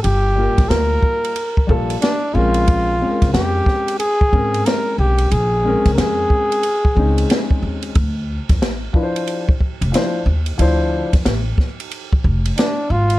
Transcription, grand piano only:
X:1
M:4/4
L:1/8
Q:"Swing 16ths" 1/4=91
K:Bb
V:1 name="Grand piano"
z [G,B,FB]3 z [G,B,FA] z [_A,C_DB]- | [_A,C_DB] [A,CD_AB]3 z [A,CDB]3 | z [_A,C_DB]3 z [A,CDE]3 | z3 [F,D=E=Bc] z2 [F,DEc] z |
[F,D=Ec] z6 z |]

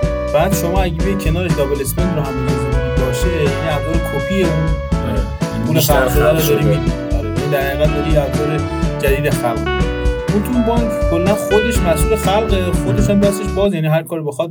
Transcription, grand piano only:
X:1
M:4/4
L:1/8
Q:1/4=123
K:Bm
V:1 name="Grand piano"
[B,DFc] z [B,DFB] z [B,DFc] z [B,DFB] z | [A,CEA] z [A,CEA] z [A,CEA] z [A,CEA] z | [A,CEA] z [A,CEB] z [A,CEA] z [A,CEB] z | [F,B,DF] z [F,B,DF] z [F,B,DE] z [F,B,DF] z |
[F,A,DF] z [F,A,DF] z [F,A,DA] z [F,A,DE] z | [F,B,DF] z [F,B,DF] z [F,B,DE] z [F,B,DF] z | [F,A,DF] z [F,A,DF] z [F,A,DF] z [F,A,DF] z |]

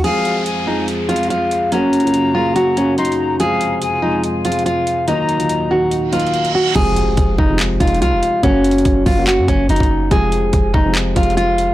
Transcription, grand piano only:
X:1
M:4/4
L:1/16
Q:1/4=143
K:Fphr
V:1 name="Grand piano"
[F,A,CF]4- [F,A,CF] z [F,A,CF]3 z [F,A,CF]4- [F,A,CF] z | [G,B,DG]2 z [G,B,DF]2 z [G,B,DA]3 z [G,B,DG]4- [G,B,DG] z | [F,A,CF]4- [F,A,CF] z [F,A,CF]3 z [F,A,CF]4- [F,A,CF] z | [E,G,B,E]2 z [E,G,B,F]2 z [E,G,B,E]3 z [E,G,B,E]4- [E,G,B,E] z |
[C,F,A,CF]6 z [C,F,A,CF]2 z [C,F,A,CE]4- [C,F,A,CE] z | [D,G,B,DG]6 z [D,G,B,DG]6 z3 | [C,F,A,CF]6 z [C,F,A,CF]2 z [C,F,A,CF]4- [C,F,A,CF] z |]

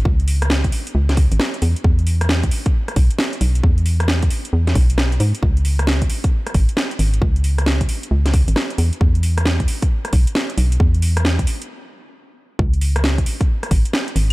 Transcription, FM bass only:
X:1
M:4/4
L:1/16
Q:"Swing 16ths" 1/4=134
K:C#m
V:1 name="FM bass" clef=bass
C,,6 z2 C,,3 G,,, z2 E,, z | E,,6 z4 B,,, z3 B,,,2 | E,,6 z2 E,,2 B,,,4 G,, z | C,,6 z4 G,,, z3 G,,,2 |
C,,6 z2 C,,3 G,,, z2 E,, z | E,,6 z4 B,,, z3 B,,,2 | E,,6 z8 z2 | C,,6 z4 G,,, z3 G,,,2 |]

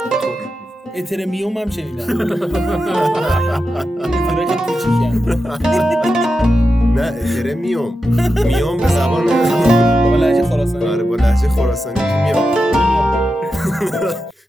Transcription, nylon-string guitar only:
X:1
M:2/4
L:1/8
Q:1/4=76
K:Fphr
V:1 name="Nylon-string guitar"
C C C C | F, C E C | F, C E C | B, B, B, B, |
B, B, B, B, | B, [FBd] F, [FBd] | B, [FBd] F, [FBd] | C [Bc=e] =G, [Bce] |
C [Bc=e] =G, [Bce] |]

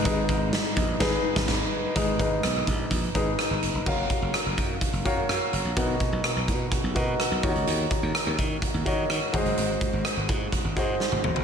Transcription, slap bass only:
X:1
M:4/4
L:1/16
Q:1/4=126
K:G#dor
V:1 name="Slap bass" clef=bass
G,,,2 G,,,3 z A,,,2 G,,,2 z G,,, G,,,2 z2 | G,,,2 G,,,2 B,,,2 A,,,2 A,,,2 G,,,2 z G,,, F,,, E,,, | F,,,2 z F,,, z F,,, F,,2 z F,,, F,,2 F,, z F,,, A,,, | B,,,2 z B,,, z B,,, B,,2 z B,,, B,,2 z B,,, D,, C,, |
D,,2 z D,, z D,, D,2 z D,, D,2 D, z G,,, F,,, | G,,,2 z G,,, z G,,, G,,2 z G,,, G,,2 z G,,, F,,, E,,, |]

